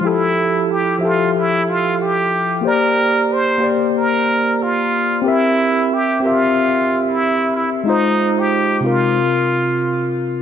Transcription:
X:1
M:4/4
L:1/16
Q:"Swing 16ths" 1/4=92
K:F
V:1 name="Tine electric piano"
[F,EGA]6 [F,GAe]8- [F,GAe]2 | [B,Gcd]6 [B,Gcd]8- [B,Gcd]2 | [CGBe]6 [CGBe]8- [CGBe]2 | [_A,_EFc]6 [C,CFB]8- [C,CFB]2 |]
V:2 name="Muted trumpet"
E4 G2 F2 E2 F2 G4 | B4 c2 z2 B4 F4 | E4 G2 F4- F E3 E2 | _E3 G3 F8 z2 |]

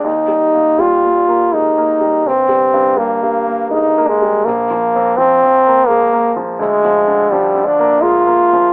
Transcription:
X:1
M:3/4
L:1/8
Q:1/4=83
K:Eb
V:1 name="French horn"
E2 F2 E2 | C2 B,2 E A, | B,2 C2 B, z | A,2 G, D F2 |]
V:2 name="Grand piano" clef=bass
(3E,, G, B,, (3G, B,, B, (3A, B, G, | (3G,,, G, G,, (3G, G,, B, (3A, B, G, | (3B,,, F, F,, (3F, F,, B, (3A, B, F, | (3D,, F, D, (3F, D, B, (3A, B, F, |]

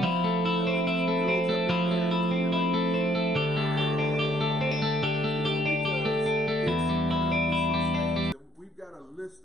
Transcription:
X:1
M:4/4
L:1/16
Q:1/4=144
K:Flyd
V:1 name="Clean electric guitar"
[F,E]2 A,2 E2 C2 E2 A,2 C2 A,2 | [F,E]2 A,2 E2 C2 E2 A,2 C2 A,2 | [D,G]2 A,2 G2 D2 G2 A,2 C D A,2 | [D,G]2 A,2 G2 D2 G2 A,2 D2 A,2 |
[E,,E]2 G,2 E2 D2 E2 G,2 D2 G,2 |]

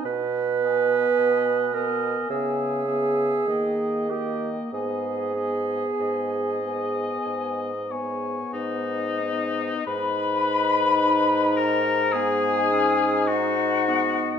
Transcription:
X:1
M:4/4
L:1/8
Q:1/4=51
K:G#m
V:1 name="Flute"
z g2 g g g =g g | g g2 g2 g d2 | b3 a g2 f2 |]
V:2 name="Oboe"
z d2 d e e d d | d d d3 c D2 | B3 A G2 F2 |]
V:3 name="Clarinet"
B3 A G3 =G | G6 z2 | z4 B, C D B, |]
V:4 name="French horn"
z B,2 B, B, B, A, A, | B, B,2 B,2 B,2 B, | D4 D4 |]
V:5 name="Bassoon" clef=bass
B,,2 B,,2 C,2 D,2 | G,,2 G,,2 G,,2 G,,2 | G,,8 |]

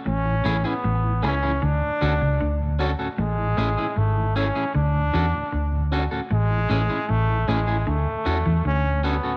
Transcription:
X:1
M:4/4
L:1/16
Q:1/4=77
K:A
V:1 name="Clean electric guitar"
z2 [CEG] [CEG] z2 [CEG] [CEG] z2 [CFA] z3 [CFA] [CFA] | z2 [CEG] [CEG] z2 [CEG] [CEG] z2 [CFA] z3 [CFA] [CFA] | z2 [CEG] [CEG] z2 [CEG] [CEG] z2 [CFA] z3 [CFA] [CFA] |]
V:2 name="Trombone"
C3 B,3 C2 D6 z2 | G,4 A,2 C2 D6 z2 | G,4 A,2 G,2 A,4 C2 B,2 |]
V:3 name="Tonewheel organ"
z2 [A,CG]2 z2 [A,CG]2 z2 [CDF]2 z2 [CDF]2 | z2 [A,CG]2 z2 [A,CG]2 z2 [CDF]2 z2 [CDF]2 | z2 [A,CG]2 z2 [A,CG]2 z2 [CDF]2 z2 [CDF]2 |]
V:4 name="Tonewheel organ" clef=bass
z [A,,E,] z [A,,E,] z [A,,E,] z [A,,E,] z [D,,A,,] z [D,,A,,] z [D,,A,,] z [D,,A,,] | z [A,,E,] z [A,,E,] z [A,,E,] z [A,,E,] z [D,,A,,] z [D,,A,,] z [D,,A,,] z [D,,A,,] | z [A,,E,] z [A,,E,] z [A,,E,] z [A,,E,] z [D,,A,,] z [D,,A,,] z [D,,A,,] z [D,,A,,] |]
V:5 name="Clean electric guitar" clef=bass
A,,2 A,, z A,,2 C,2 D, z D, C, D,2 z2 | A,,2 A,, z G,,2 z2 D,2 E, z D,2 z2 | A,,2 A,, z A,,2 A,,2 D, z E, E, D,2 z2 |]
V:6 name="Fingered electric bass" clef=bass
A,,,2 A,,, z A,,,2 C,,2 D,, z D,, C,, D,,3 z | A,,,2 A,,, z G,,,3 z D,,2 E,, z D,,3 z | A,,,2 A,,, z A,,,2 A,,,2 D,, z E,, E,, D,,3 z |]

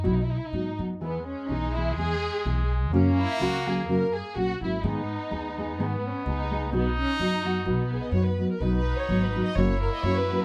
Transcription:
X:1
M:2/4
L:1/16
Q:"Swing" 1/4=126
K:B
V:1 name="Violin section"
(3E D E (3D E D- D2 z2 | B,2 C2 D2 E2 | G6 z2 | C2 E2 F2 G2 |
A2 G2 F2 E2 | D8 | B,2 C2 D4 | B,2 C2 D2 F2 |
B,2 G d c B2 A | B B2 c2 B2 d | c2 A d c B2 A |]
V:2 name="Violin section"
z8 | z8 | z8 | z8 |
z8 | z8 | z8 | z8 |
z8 | [DFB]8 | [A,Fc]8 |]
V:3 name="Nylon-string guitar"
[B,,F,B,DF]2 z2 [F,B,DF]2 [F,B,DF]2 | [E,B,EG]2 z2 [E,B,EG]2 [E,B,EG]2 | [E,B,EG]2 z2 [E,B,EG]2 z2 | [F,,C,F,A,CF]2 z2 [F,A,CF]2 [F,A,CF]2 |
[F,,C,F,A,CF]2 z2 [F,A,CF]2 [F,A,CF]2 | [G,,D,G,B,DG]2 z2 [G,B,DG]2 [G,B,DG]2 | [G,,D,G,B,DG]2 z2 [G,B,DG]2 [G,B,DG]2 | [B,,F,B,DF]2 z2 [F,B,DF]2 [F,B,DF]2 |
[B,,F,B,DF]2 z2 [F,B,DF]2 [F,B,DF]2 | [B,,F,B,DF]2 z2 [F,B,DF]2 [F,B,DF]2 | [F,,C,F,A,CF]2 z2 [F,A,CF]2 [F,A,CF]2 |]
V:4 name="Trumpet"
z8 | G,8- | G,8 | A,8- |
A,6 z2 | B,4 B,4- | B,8 | D8- |
D6 z2 | D8 | E8 |]
V:5 name="Upright bass" clef=bass
B,,,4 G,,2 F,,2 | E,,4 B,,,4 | E,,4 B,,,4 | F,,4 C,,4 |
F,,4 A,,,2 G,,,2 | G,,4 D,,4 | G,,4 C,,4 | B,,,4 F,,4 |
B,,,4 F,,4 | B,,,4 G,,,4 | F,,,4 F,,4 |]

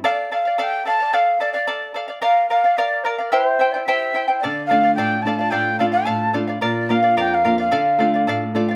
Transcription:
X:1
M:2/4
L:1/16
Q:1/4=110
K:Dm
V:1 name="Quena"
d2 f2 g2 a2 | f2 d d3 z2 | f2 f2 d2 B2 | c3 d e3 z |
d2 f2 g2 a2 | g2 f a3 z2 | d2 f2 g f2 f- | f4- f z3 |]
V:2 name="Charango"
[Adf]2 [Adf] [df] [Adf]2 [Adf] [df] | [Adf]2 [Adf] [df] [Adf]2 [Adf] [df] | [Bdf]2 [Bdf] [df] [Bdf]2 [Bdf] [df] | [EGceg]2 [Eceg] [Ecg] [EGceg]2 [Eceg] [Ecg] |
[Adf]2 [Adf] [df] [Adf]2 [Adf] [df] | [Adf]2 [Adf] [df] [Adf]2 [Adf] [df] | [Bdf]2 [Bdf] [df] [Bdf]2 [Bdf] [df] | [Adf]2 [Adf] [df] [Adf]2 [Adf] [df] |]
V:3 name="Nylon-string guitar"
z8 | z8 | z8 | z8 |
D,2 [A,DF]2 A,,2 [A,DF]2 | A,,2 [A,DF]2 A,,2 [A,DF]2 | B,,2 [B,DF]2 F,,2 [B,DF]2 | D,2 [A,DF]2 A,,2 [A,DF]2 |]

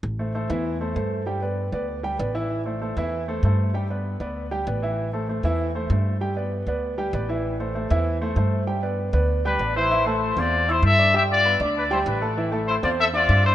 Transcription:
X:1
M:4/4
L:1/16
Q:1/4=194
K:Am
V:1 name="Trumpet section"
z16 | z16 | z16 | z16 |
z16 | z16 | z16 | z8 z2 [DB]4 [Ec]2- |
[Ec]2 [Ec]4 [Fd]4 [Ec]2 [Ae]4 | [Ge]2 [Fd]4 z2 [DB]2 [Ec]2 [DB]3 z | z4 [Ec]2 [Fd]2 [Ae]2 [Fd]4 [Ec]2 |]
V:2 name="Grand piano"
z2 [A,Ac]2 [A,Ac]2 [E,Ee]4 [A,Ac]2 [A,Ac]4 | [G,Gg]2 [B,Bd]4 [B,Bd]4 [G,Gg]2 [B,Bd]2 [E,Ee]2- | [E,Ee]2 [A,Ac]2 [A,Ac]2 [E,Ee]4 [A,Ac]2 [A,Ac]4 | [G,Gg]2 [B,Bd]4 [B,Bd]4 [G,Gg]2 [B,Bd]2 [E,Ee]2- |
[E,Ee]2 [A,Ac]2 [A,Ac]2 [E,Ee]4 [A,Ac]2 [A,Ac]4 | [G,Gg]2 [B,Bd]4 [B,Bd]4 [G,Gg]2 [B,Bd]2 [E,Ee]2- | [E,Ee]2 [A,Ac]2 [A,Ac]2 [E,Ee]4 [A,Ac]2 [A,Ac]4 | [G,Gg]2 [B,Bd]4 [B,Bd]4 [G,Gg]2 [B,Bd]2 [E,Ee]2 |
[E,Ee]2 [A,Aa]4 [Ccc']4 [Eee']4 [Ddd']2 | [G,Gg]4 [B,Bb]2 [Ddd']4 [G,Gg]4 [A,Aa]2 | [E,Ee]2 [A,Aa]4 [Ccc']4 [Cee']4 [Ddd']2 |]
V:3 name="Upright bass" clef=bass
A,,,6 E,,6 G,,4- | G,,6 D,,6 A,,,4- | A,,,6 E,,6 G,,4- | G,,6 D,,6 A,,,4- |
A,,,6 E,,6 G,,4- | G,,6 D,,6 A,,,4- | A,,,6 E,,6 G,,4- | G,,6 D,,6 A,,,4- |
A,,,6 E,,6 G,,4- | G,,6 D,,6 A,,,4- | A,,,6 E,,6 G,,4 |]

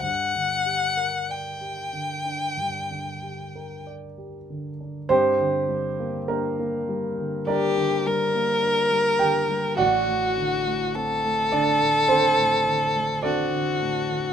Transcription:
X:1
M:4/4
L:1/16
Q:1/4=51
K:Gm
V:1 name="Violin"
^f4 g8 z4 | z8 G2 B6 | ^F4 A8 F4 |]
V:2 name="Grand piano"
z16 | [CGc]4 [B,GB]4 [DBd]6 [Gg]2 | [^Fd^f]6 [Dd]2 [CAc]4 [DAd]4 |]
V:3 name="Grand piano" clef=bass
G,, D, G B d G D, D G,, D, G B d G D, D | G,, D, G, B, D B, G, D, G, D, G, B, D G, D, G, | A,,, A,, D, A, C A, D, A,, D, A,, D, A, C D, A,, D, |]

